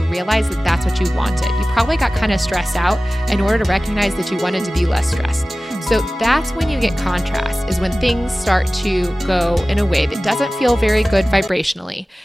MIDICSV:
0, 0, Header, 1, 6, 480
1, 0, Start_track
1, 0, Key_signature, 4, "major"
1, 0, Tempo, 740741
1, 441, Time_signature, 4, 2, 24, 8
1, 7437, End_track
2, 0, Start_track
2, 0, Title_t, "Accordion"
2, 0, Program_c, 0, 21
2, 0, Note_on_c, 0, 68, 80
2, 0, Note_on_c, 0, 76, 76
2, 0, Note_on_c, 0, 85, 90
2, 413, Note_off_c, 0, 68, 0
2, 414, Note_off_c, 0, 85, 0
2, 423, Note_off_c, 0, 76, 0
2, 436, Note_on_c, 0, 66, 80
2, 436, Note_on_c, 0, 75, 73
2, 438, Note_on_c, 0, 83, 95
2, 2339, Note_off_c, 0, 66, 0
2, 2339, Note_off_c, 0, 75, 0
2, 2340, Note_off_c, 0, 83, 0
2, 2358, Note_on_c, 0, 68, 85
2, 2360, Note_on_c, 0, 76, 78
2, 2361, Note_on_c, 0, 85, 87
2, 4260, Note_off_c, 0, 68, 0
2, 4261, Note_off_c, 0, 76, 0
2, 4289, Note_on_c, 0, 68, 80
2, 4290, Note_on_c, 0, 78, 75
2, 6186, Note_off_c, 0, 68, 0
2, 6186, Note_off_c, 0, 78, 0
2, 6203, Note_on_c, 0, 76, 76
2, 6206, Note_on_c, 0, 68, 78
2, 7437, Note_off_c, 0, 68, 0
2, 7437, Note_off_c, 0, 76, 0
2, 7437, Note_off_c, 0, 85, 0
2, 7437, End_track
3, 0, Start_track
3, 0, Title_t, "Celesta"
3, 0, Program_c, 1, 8
3, 575, Control_c, 1, 64, 127
3, 921, Note_on_c, 1, 83, 76
3, 1150, Note_off_c, 1, 83, 0
3, 1398, Note_on_c, 1, 75, 85
3, 1549, Note_off_c, 1, 75, 0
3, 1879, Note_on_c, 1, 75, 99
3, 2109, Note_off_c, 1, 75, 0
3, 2369, Control_c, 1, 64, 0
3, 2478, Control_c, 1, 64, 127
3, 3801, Note_on_c, 1, 83, 76
3, 4030, Note_off_c, 1, 83, 0
3, 4278, Note_on_c, 1, 76, 81
3, 4288, Control_c, 1, 64, 0
3, 4396, Control_c, 1, 64, 127
3, 4428, Note_off_c, 1, 76, 0
3, 4754, Note_on_c, 1, 76, 103
3, 4987, Note_off_c, 1, 76, 0
3, 6208, Control_c, 1, 64, 0
3, 6306, Control_c, 1, 64, 127
3, 6681, Note_on_c, 1, 83, 76
3, 6910, Note_off_c, 1, 83, 0
3, 7159, Note_on_c, 1, 76, 93
3, 7309, Note_off_c, 1, 76, 0
3, 7399, Note_on_c, 1, 76, 80
3, 7437, Note_off_c, 1, 76, 0
3, 7437, End_track
4, 0, Start_track
4, 0, Title_t, "Steel-string acoustic guitar"
4, 0, Program_c, 2, 25
4, 0, Note_on_c, 2, 49, 92
4, 0, Note_on_c, 2, 52, 71
4, 0, Note_on_c, 2, 61, 66
4, 0, Note_on_c, 2, 64, 62
4, 0, Note_on_c, 2, 68, 65
4, 195, Note_off_c, 2, 61, 0
4, 203, Note_on_c, 2, 61, 66
4, 440, Note_off_c, 2, 49, 0
4, 440, Note_off_c, 2, 68, 0
4, 442, Note_on_c, 2, 47, 83
4, 446, Note_on_c, 2, 66, 72
4, 494, Note_off_c, 2, 52, 0
4, 494, Note_off_c, 2, 64, 0
4, 495, Note_off_c, 2, 61, 0
4, 683, Note_on_c, 2, 59, 63
4, 915, Note_off_c, 2, 66, 0
4, 923, Note_on_c, 2, 66, 75
4, 1164, Note_on_c, 2, 63, 64
4, 1404, Note_on_c, 2, 54, 74
4, 1635, Note_off_c, 2, 66, 0
4, 1643, Note_on_c, 2, 66, 65
4, 1874, Note_off_c, 2, 63, 0
4, 1881, Note_on_c, 2, 63, 64
4, 2120, Note_off_c, 2, 59, 0
4, 2122, Note_on_c, 2, 59, 68
4, 2360, Note_off_c, 2, 54, 0
4, 2361, Note_off_c, 2, 47, 0
4, 2362, Note_off_c, 2, 66, 0
4, 2362, Note_on_c, 2, 52, 84
4, 2365, Note_on_c, 2, 68, 69
4, 2415, Note_off_c, 2, 63, 0
4, 2600, Note_off_c, 2, 59, 0
4, 2603, Note_on_c, 2, 59, 65
4, 2840, Note_off_c, 2, 68, 0
4, 2842, Note_on_c, 2, 68, 73
4, 3082, Note_on_c, 2, 61, 67
4, 3314, Note_off_c, 2, 59, 0
4, 3322, Note_on_c, 2, 59, 72
4, 3560, Note_off_c, 2, 68, 0
4, 3562, Note_on_c, 2, 68, 66
4, 3799, Note_off_c, 2, 61, 0
4, 3802, Note_on_c, 2, 61, 68
4, 4034, Note_off_c, 2, 59, 0
4, 4042, Note_on_c, 2, 59, 68
4, 4281, Note_off_c, 2, 52, 0
4, 4283, Note_on_c, 2, 42, 90
4, 4284, Note_off_c, 2, 68, 0
4, 4287, Note_on_c, 2, 68, 70
4, 4335, Note_off_c, 2, 59, 0
4, 4522, Note_off_c, 2, 61, 0
4, 4522, Note_on_c, 2, 61, 65
4, 4758, Note_off_c, 2, 68, 0
4, 4760, Note_on_c, 2, 68, 71
4, 5001, Note_on_c, 2, 66, 65
4, 5243, Note_on_c, 2, 54, 76
4, 5479, Note_off_c, 2, 68, 0
4, 5482, Note_on_c, 2, 68, 70
4, 5714, Note_off_c, 2, 66, 0
4, 5722, Note_on_c, 2, 66, 64
4, 5961, Note_off_c, 2, 61, 0
4, 5964, Note_on_c, 2, 61, 65
4, 6201, Note_on_c, 2, 49, 90
4, 6202, Note_off_c, 2, 42, 0
4, 6202, Note_off_c, 2, 68, 0
4, 6205, Note_on_c, 2, 68, 74
4, 6255, Note_off_c, 2, 66, 0
4, 6256, Note_off_c, 2, 54, 0
4, 6439, Note_off_c, 2, 61, 0
4, 6442, Note_on_c, 2, 61, 67
4, 6675, Note_off_c, 2, 68, 0
4, 6683, Note_on_c, 2, 68, 76
4, 6923, Note_on_c, 2, 64, 63
4, 7162, Note_on_c, 2, 56, 78
4, 7394, Note_off_c, 2, 68, 0
4, 7402, Note_on_c, 2, 68, 64
4, 7437, Note_off_c, 2, 49, 0
4, 7437, Note_off_c, 2, 56, 0
4, 7437, Note_off_c, 2, 61, 0
4, 7437, Note_off_c, 2, 64, 0
4, 7437, Note_off_c, 2, 68, 0
4, 7437, End_track
5, 0, Start_track
5, 0, Title_t, "Sub bass"
5, 0, Program_c, 3, 38
5, 0, Note_on_c, 3, 40, 91
5, 69, Note_off_c, 3, 40, 0
5, 197, Note_on_c, 3, 37, 94
5, 307, Note_off_c, 3, 37, 0
5, 334, Note_on_c, 3, 32, 99
5, 420, Note_off_c, 3, 32, 0
5, 439, Note_on_c, 3, 35, 101
5, 1127, Note_off_c, 3, 35, 0
5, 1161, Note_on_c, 3, 33, 81
5, 1608, Note_off_c, 3, 33, 0
5, 1642, Note_on_c, 3, 30, 93
5, 1776, Note_on_c, 3, 35, 76
5, 1785, Note_off_c, 3, 30, 0
5, 2328, Note_off_c, 3, 35, 0
5, 2362, Note_on_c, 3, 28, 83
5, 2694, Note_off_c, 3, 28, 0
5, 3078, Note_on_c, 3, 37, 85
5, 3526, Note_off_c, 3, 37, 0
5, 3803, Note_on_c, 3, 32, 104
5, 3910, Note_off_c, 3, 32, 0
5, 4043, Note_on_c, 3, 28, 93
5, 4241, Note_off_c, 3, 28, 0
5, 4281, Note_on_c, 3, 30, 102
5, 4968, Note_off_c, 3, 30, 0
5, 4998, Note_on_c, 3, 28, 88
5, 5446, Note_off_c, 3, 28, 0
5, 5484, Note_on_c, 3, 37, 93
5, 5619, Note_on_c, 3, 30, 83
5, 5628, Note_off_c, 3, 37, 0
5, 6199, Note_on_c, 3, 37, 90
5, 6209, Note_off_c, 3, 30, 0
5, 6532, Note_off_c, 3, 37, 0
5, 6921, Note_on_c, 3, 35, 88
5, 7368, Note_off_c, 3, 35, 0
5, 7437, End_track
6, 0, Start_track
6, 0, Title_t, "Drums"
6, 95, Note_on_c, 9, 46, 30
6, 97, Note_on_c, 9, 82, 33
6, 159, Note_off_c, 9, 46, 0
6, 161, Note_off_c, 9, 82, 0
6, 202, Note_on_c, 9, 82, 74
6, 267, Note_off_c, 9, 82, 0
6, 334, Note_on_c, 9, 46, 47
6, 337, Note_on_c, 9, 82, 34
6, 399, Note_off_c, 9, 46, 0
6, 401, Note_off_c, 9, 82, 0
6, 438, Note_on_c, 9, 36, 125
6, 442, Note_on_c, 9, 82, 44
6, 503, Note_off_c, 9, 36, 0
6, 507, Note_off_c, 9, 82, 0
6, 575, Note_on_c, 9, 46, 42
6, 578, Note_on_c, 9, 82, 32
6, 640, Note_off_c, 9, 46, 0
6, 642, Note_off_c, 9, 82, 0
6, 682, Note_on_c, 9, 82, 79
6, 747, Note_off_c, 9, 82, 0
6, 816, Note_on_c, 9, 45, 83
6, 816, Note_on_c, 9, 46, 55
6, 818, Note_on_c, 9, 82, 33
6, 881, Note_off_c, 9, 45, 0
6, 881, Note_off_c, 9, 46, 0
6, 883, Note_off_c, 9, 82, 0
6, 923, Note_on_c, 9, 82, 46
6, 988, Note_off_c, 9, 82, 0
6, 1054, Note_on_c, 9, 46, 42
6, 1119, Note_off_c, 9, 46, 0
6, 1161, Note_on_c, 9, 36, 113
6, 1164, Note_on_c, 9, 82, 80
6, 1225, Note_off_c, 9, 36, 0
6, 1228, Note_off_c, 9, 82, 0
6, 1293, Note_on_c, 9, 36, 65
6, 1296, Note_on_c, 9, 46, 55
6, 1298, Note_on_c, 9, 82, 37
6, 1358, Note_off_c, 9, 36, 0
6, 1361, Note_off_c, 9, 46, 0
6, 1363, Note_off_c, 9, 82, 0
6, 1400, Note_on_c, 9, 36, 125
6, 1401, Note_on_c, 9, 37, 76
6, 1403, Note_on_c, 9, 82, 44
6, 1464, Note_off_c, 9, 36, 0
6, 1466, Note_off_c, 9, 37, 0
6, 1468, Note_off_c, 9, 82, 0
6, 1469, Note_on_c, 9, 45, 80
6, 1534, Note_off_c, 9, 45, 0
6, 1644, Note_on_c, 9, 82, 81
6, 1708, Note_off_c, 9, 82, 0
6, 1776, Note_on_c, 9, 46, 51
6, 1779, Note_on_c, 9, 82, 32
6, 1841, Note_off_c, 9, 46, 0
6, 1843, Note_off_c, 9, 82, 0
6, 1885, Note_on_c, 9, 82, 44
6, 1949, Note_off_c, 9, 82, 0
6, 2015, Note_on_c, 9, 46, 29
6, 2017, Note_on_c, 9, 82, 30
6, 2080, Note_off_c, 9, 46, 0
6, 2082, Note_off_c, 9, 82, 0
6, 2123, Note_on_c, 9, 82, 72
6, 2188, Note_off_c, 9, 82, 0
6, 2257, Note_on_c, 9, 45, 70
6, 2257, Note_on_c, 9, 46, 50
6, 2259, Note_on_c, 9, 82, 33
6, 2322, Note_off_c, 9, 45, 0
6, 2322, Note_off_c, 9, 46, 0
6, 2324, Note_off_c, 9, 82, 0
6, 2361, Note_on_c, 9, 36, 109
6, 2365, Note_on_c, 9, 82, 43
6, 2426, Note_off_c, 9, 36, 0
6, 2430, Note_off_c, 9, 82, 0
6, 2497, Note_on_c, 9, 46, 47
6, 2499, Note_on_c, 9, 82, 31
6, 2562, Note_off_c, 9, 46, 0
6, 2564, Note_off_c, 9, 82, 0
6, 2605, Note_on_c, 9, 82, 74
6, 2670, Note_off_c, 9, 82, 0
6, 2739, Note_on_c, 9, 46, 53
6, 2741, Note_on_c, 9, 82, 32
6, 2803, Note_off_c, 9, 46, 0
6, 2806, Note_off_c, 9, 82, 0
6, 2847, Note_on_c, 9, 82, 43
6, 2911, Note_off_c, 9, 82, 0
6, 2979, Note_on_c, 9, 45, 82
6, 2979, Note_on_c, 9, 46, 45
6, 3044, Note_off_c, 9, 45, 0
6, 3044, Note_off_c, 9, 46, 0
6, 3078, Note_on_c, 9, 36, 61
6, 3085, Note_on_c, 9, 82, 71
6, 3143, Note_off_c, 9, 36, 0
6, 3150, Note_off_c, 9, 82, 0
6, 3216, Note_on_c, 9, 46, 59
6, 3218, Note_on_c, 9, 82, 32
6, 3281, Note_off_c, 9, 46, 0
6, 3283, Note_off_c, 9, 82, 0
6, 3319, Note_on_c, 9, 36, 115
6, 3322, Note_on_c, 9, 37, 73
6, 3324, Note_on_c, 9, 82, 41
6, 3384, Note_off_c, 9, 36, 0
6, 3387, Note_off_c, 9, 37, 0
6, 3389, Note_off_c, 9, 82, 0
6, 3458, Note_on_c, 9, 82, 28
6, 3522, Note_off_c, 9, 82, 0
6, 3564, Note_on_c, 9, 82, 70
6, 3629, Note_off_c, 9, 82, 0
6, 3697, Note_on_c, 9, 45, 90
6, 3697, Note_on_c, 9, 46, 25
6, 3699, Note_on_c, 9, 82, 33
6, 3722, Note_off_c, 9, 46, 0
6, 3722, Note_on_c, 9, 46, 31
6, 3762, Note_off_c, 9, 45, 0
6, 3764, Note_off_c, 9, 82, 0
6, 3767, Note_off_c, 9, 46, 0
6, 3767, Note_on_c, 9, 46, 35
6, 3803, Note_off_c, 9, 46, 0
6, 3803, Note_on_c, 9, 46, 39
6, 3805, Note_on_c, 9, 82, 44
6, 3847, Note_off_c, 9, 46, 0
6, 3847, Note_on_c, 9, 46, 41
6, 3870, Note_off_c, 9, 82, 0
6, 3881, Note_off_c, 9, 46, 0
6, 3881, Note_on_c, 9, 46, 50
6, 3935, Note_off_c, 9, 46, 0
6, 3935, Note_on_c, 9, 46, 30
6, 3937, Note_on_c, 9, 82, 29
6, 4000, Note_off_c, 9, 46, 0
6, 4002, Note_off_c, 9, 82, 0
6, 4041, Note_on_c, 9, 82, 79
6, 4106, Note_off_c, 9, 82, 0
6, 4175, Note_on_c, 9, 46, 50
6, 4177, Note_on_c, 9, 82, 32
6, 4240, Note_off_c, 9, 46, 0
6, 4242, Note_off_c, 9, 82, 0
6, 4281, Note_on_c, 9, 36, 113
6, 4283, Note_on_c, 9, 82, 39
6, 4346, Note_off_c, 9, 36, 0
6, 4348, Note_off_c, 9, 82, 0
6, 4415, Note_on_c, 9, 45, 88
6, 4415, Note_on_c, 9, 46, 50
6, 4417, Note_on_c, 9, 82, 32
6, 4468, Note_off_c, 9, 82, 0
6, 4468, Note_on_c, 9, 82, 25
6, 4480, Note_off_c, 9, 45, 0
6, 4480, Note_off_c, 9, 46, 0
6, 4521, Note_off_c, 9, 82, 0
6, 4521, Note_on_c, 9, 82, 72
6, 4586, Note_off_c, 9, 82, 0
6, 4589, Note_on_c, 9, 82, 16
6, 4652, Note_on_c, 9, 46, 56
6, 4654, Note_off_c, 9, 82, 0
6, 4654, Note_on_c, 9, 82, 34
6, 4717, Note_off_c, 9, 46, 0
6, 4719, Note_off_c, 9, 82, 0
6, 4760, Note_on_c, 9, 82, 41
6, 4825, Note_off_c, 9, 82, 0
6, 4893, Note_on_c, 9, 46, 46
6, 4958, Note_off_c, 9, 46, 0
6, 4998, Note_on_c, 9, 36, 89
6, 5001, Note_on_c, 9, 82, 74
6, 5063, Note_off_c, 9, 36, 0
6, 5065, Note_off_c, 9, 82, 0
6, 5133, Note_on_c, 9, 45, 83
6, 5133, Note_on_c, 9, 46, 60
6, 5136, Note_on_c, 9, 36, 54
6, 5136, Note_on_c, 9, 82, 33
6, 5198, Note_off_c, 9, 45, 0
6, 5198, Note_off_c, 9, 46, 0
6, 5200, Note_off_c, 9, 82, 0
6, 5201, Note_off_c, 9, 36, 0
6, 5236, Note_on_c, 9, 36, 108
6, 5241, Note_on_c, 9, 37, 79
6, 5243, Note_on_c, 9, 82, 43
6, 5301, Note_off_c, 9, 36, 0
6, 5306, Note_off_c, 9, 37, 0
6, 5308, Note_off_c, 9, 82, 0
6, 5483, Note_on_c, 9, 82, 68
6, 5547, Note_off_c, 9, 82, 0
6, 5617, Note_on_c, 9, 46, 63
6, 5619, Note_on_c, 9, 82, 32
6, 5682, Note_off_c, 9, 46, 0
6, 5684, Note_off_c, 9, 82, 0
6, 5724, Note_on_c, 9, 82, 43
6, 5788, Note_off_c, 9, 82, 0
6, 5856, Note_on_c, 9, 46, 34
6, 5858, Note_on_c, 9, 82, 29
6, 5920, Note_off_c, 9, 46, 0
6, 5923, Note_off_c, 9, 82, 0
6, 5963, Note_on_c, 9, 82, 73
6, 6028, Note_off_c, 9, 82, 0
6, 6097, Note_on_c, 9, 46, 57
6, 6099, Note_on_c, 9, 82, 30
6, 6162, Note_off_c, 9, 46, 0
6, 6164, Note_off_c, 9, 82, 0
6, 6200, Note_on_c, 9, 36, 115
6, 6203, Note_on_c, 9, 82, 43
6, 6265, Note_off_c, 9, 36, 0
6, 6268, Note_off_c, 9, 82, 0
6, 6337, Note_on_c, 9, 46, 49
6, 6340, Note_on_c, 9, 82, 33
6, 6402, Note_off_c, 9, 46, 0
6, 6404, Note_off_c, 9, 82, 0
6, 6445, Note_on_c, 9, 82, 77
6, 6510, Note_off_c, 9, 82, 0
6, 6576, Note_on_c, 9, 45, 81
6, 6576, Note_on_c, 9, 46, 61
6, 6578, Note_on_c, 9, 82, 31
6, 6641, Note_off_c, 9, 45, 0
6, 6641, Note_off_c, 9, 46, 0
6, 6643, Note_off_c, 9, 82, 0
6, 6648, Note_on_c, 9, 82, 24
6, 6683, Note_off_c, 9, 82, 0
6, 6683, Note_on_c, 9, 82, 46
6, 6727, Note_off_c, 9, 82, 0
6, 6727, Note_on_c, 9, 82, 22
6, 6792, Note_off_c, 9, 82, 0
6, 6814, Note_on_c, 9, 46, 50
6, 6816, Note_on_c, 9, 82, 32
6, 6878, Note_off_c, 9, 46, 0
6, 6881, Note_off_c, 9, 82, 0
6, 6920, Note_on_c, 9, 36, 54
6, 6922, Note_on_c, 9, 82, 77
6, 6984, Note_off_c, 9, 36, 0
6, 6987, Note_off_c, 9, 82, 0
6, 7054, Note_on_c, 9, 46, 58
6, 7056, Note_on_c, 9, 82, 35
6, 7071, Note_off_c, 9, 46, 0
6, 7071, Note_on_c, 9, 46, 48
6, 7080, Note_off_c, 9, 46, 0
6, 7080, Note_on_c, 9, 46, 39
6, 7107, Note_off_c, 9, 46, 0
6, 7107, Note_on_c, 9, 46, 33
6, 7121, Note_off_c, 9, 82, 0
6, 7124, Note_off_c, 9, 46, 0
6, 7124, Note_on_c, 9, 46, 24
6, 7143, Note_off_c, 9, 46, 0
6, 7143, Note_on_c, 9, 46, 20
6, 7161, Note_on_c, 9, 37, 84
6, 7163, Note_on_c, 9, 82, 42
6, 7164, Note_on_c, 9, 36, 123
6, 7197, Note_off_c, 9, 82, 0
6, 7197, Note_on_c, 9, 82, 32
6, 7208, Note_off_c, 9, 46, 0
6, 7226, Note_off_c, 9, 37, 0
6, 7229, Note_off_c, 9, 36, 0
6, 7230, Note_off_c, 9, 82, 0
6, 7230, Note_on_c, 9, 82, 28
6, 7263, Note_off_c, 9, 82, 0
6, 7263, Note_on_c, 9, 82, 23
6, 7295, Note_on_c, 9, 45, 72
6, 7297, Note_off_c, 9, 82, 0
6, 7297, Note_on_c, 9, 82, 27
6, 7360, Note_off_c, 9, 45, 0
6, 7362, Note_off_c, 9, 82, 0
6, 7402, Note_on_c, 9, 82, 73
6, 7437, Note_off_c, 9, 82, 0
6, 7437, End_track
0, 0, End_of_file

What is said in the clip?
realize that that's what you wanted. You probably got kind of stressed out in order to recognize that you wanted to be less stressed. So that's when you get contrast, is when things start to go in a way that doesn't feel very good vibrationally.